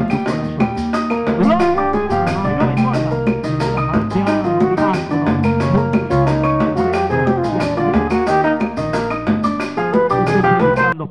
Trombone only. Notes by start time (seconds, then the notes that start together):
1.60 F4
1.76 G4
1.93 G#4
2.09 G4
4.27 D#4
4.44 F4
4.61 F#4
4.77 D#4
6.10 F4
6.27 D#4
6.76 F#4
6.93 G4
7.10 G#4
7.27 G4
7.38 F4
7.50 D#4
7.61 D4
7.77 F4
7.94 G#4
8.11 F#4
8.28 G4
8.44 D#4
9.77 G#4
9.93 B4
10.10 G4
10.27 G#4
10.43 G4
10.61 B4
10.77 C5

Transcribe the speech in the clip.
en tu corazón. Gloria, Sana Madre. Y no me importa que seas anciano, diácono, músico, obrero, diaconisa. Estoy predicando